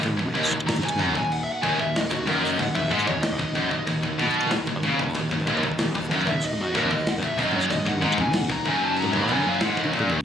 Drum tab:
CC |x-x-x-x-x-x-x-x-|x-x-x-x-x-x-x-x-|x-x-x-x-x-x-x-x-|x-x-x-x-x-x-x-x-|
SD |----o-------o---|----o-------o---|----o-------o---|----o-------o---|
BD |oooo-ooo--oo-oo-|oooo-oooooo--ooo|oooo-ooo--oo-oo-|oooo-oo--oo--ooo|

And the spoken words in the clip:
the rest of eternity. Over the last few days on the program, we've talked a lot about the powerful transformation that happens to you and to me the moment we believe